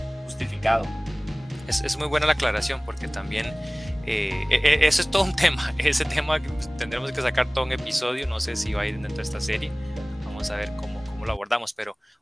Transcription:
Already playing: upright bass C2, string section C3 G#3 C4 G#4, felt piano D#5
0.40 upright bass G1, snare, ride
0.62 tine electric piano D#3 G#3 D#4, snare, ride
0.83 felt piano G#5, snare, ride
1.06 snare, ride
1.27 upright bass C2, snare, ride
1.50 snare, ride
1.70 upright bass C2, string section C3 A#3 C4, felt piano G5, kick, ride
2.14 ride
2.38 snare
2.57 felt piano F5, snare, ride
3.00 tine electric piano D3 D#3 A#3, snare, ride
3.25 snare
3.44 upright bass A#1, felt piano D#5, ride
3.67 ride
3.87 kick, ride
4.12 snare
4.31 upright bass G1, felt piano A#5, snare, ride
4.74 upright bass G1, tine electric piano D#3 A#3 C4, kick, ride
4.98 snare
5.17 upright bass C2, string section F4, felt piano G5, kick, ride
5.61 ride
6.05 felt piano F5, snare, ride
6.48 tine electric piano D#3 A#3 D4, kick, ride
6.91 upright bass C2, felt piano D#5, ride
7.35 ride
7.59 tine electric piano D#3 A#3 D4
7.78 felt piano D#5, snare, ride
8.01 ride
8.22 upright bass D2, ride
8.45 tine electric piano D#3 G#3 D#4, ride
8.65 upright bass C2, string section G#3 G#4, kick, ride
9.09 felt piano A#4, ride
9.33 snare
9.53 felt piano C5, snare, ride
9.96 tine electric piano D#3 G#3 C4, felt piano C5, snare, ride
10.20 snare
10.40 upright bass A#1, felt piano D#5, ride
10.63 ride
10.83 ride
11.06 ride
11.26 upright bass G1, kick, ride

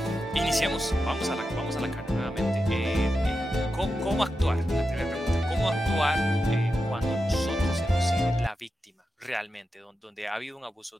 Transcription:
Already playing: upright bass A1, violin C#5
0.05 steel-string acoustic guitar E3 G3 C#4 E4 A4, violin A4
0.33 upright bass E1, steel-string acoustic guitar E3 G3 C#4 E4 A4, violin F5
0.50 steel-string acoustic guitar C#4 E4 A4, violin E5
0.62 steel-string acoustic guitar E3 G3 C#4 E4 A4, violin C#5
0.81 violin D5
0.91 upright bass D2, steel-string acoustic guitar D3 F3 C4 D4 A4, violin G4
1.20 steel-string acoustic guitar D3 F3 C4 D4 A4, violin F4
1.37 violin E4
1.49 upright bass A1, steel-string acoustic guitar D3 F3 C4 D4 A4, violin D4
1.66 steel-string acoustic guitar C4 D4 A4
1.79 steel-string acoustic guitar D3 F3 C4 D4 A4
2.08 upright bass A2, steel-string acoustic guitar E3 G3 C4 E4 A4
2.26 muted upright bass stroke
2.37 upright bass G2, steel-string acoustic guitar E3 G3 C4 E4 A4
2.42 violin E5
2.66 upright bass E2, steel-string acoustic guitar E3 G3 C4 E4 A4, violin C5
2.82 steel-string acoustic guitar C4 E4 A4, violin D5
2.95 upright bass C2, steel-string acoustic guitar E3 G3 C4 E4 A4
3.15 violin E5
3.23 upright bass D2, steel-string acoustic guitar D3 A3 C4 F#4 A4, violin F#5
3.52 upright bass A1, steel-string acoustic guitar D3 A3 C4 F#4 A4
3.82 upright bass C2, steel-string acoustic guitar D3 A3 C4 F#4 A4
3.99 steel-string acoustic guitar C4 F#4 A4
4.10 upright bass D2, steel-string acoustic guitar D3 A3 C4 F#4 A4
4.39 upright bass E2, steel-string acoustic guitar E3 B3 D4 G#4 B4
4.68 upright bass B1, steel-string acoustic guitar E3 B3 D4 G#4 B4, violin E5
4.97 upright bass D2, steel-string acoustic guitar E3 B3 D4 G#4 B4, violin C#5
5.14 steel-string acoustic guitar B3 D4 G#4, violin D5
5.26 upright bass E2, steel-string acoustic guitar E3 B3 D4 G#4 B4
5.43 violin F#5
5.54 upright bass A2, steel-string acoustic guitar E3 G3 C#4 E4 A4, violin E5
5.72 violin G5
5.85 upright bass F2, steel-string acoustic guitar E3 G3 C#4 E4 A4
6.15 upright bass G2, steel-string acoustic guitar E3 G3 C#4 E4 A4
6.32 steel-string acoustic guitar C#4 E4 A4
6.43 upright bass A#2, steel-string acoustic guitar E3 G3 C#4 E4 A4
6.73 upright bass A2, steel-string acoustic guitar E3 G3 C4 E4 A4
7.01 upright bass G2, steel-string acoustic guitar E3 G3 C4 E4 A4, violin E5
7.30 upright bass D2, steel-string acoustic guitar E3 G3 C4 E4 A4, violin C5
7.48 steel-string acoustic guitar C4 E4 A4, violin D5
7.59 upright bass E2, steel-string acoustic guitar E3 G3 C4 E4 A4
7.78 violin E5
7.88 upright bass F2, steel-string acoustic guitar F3 C4 D#4 A4, violin F5
8.17 upright bass A#1, steel-string acoustic guitar F3 C4 D#4 A4

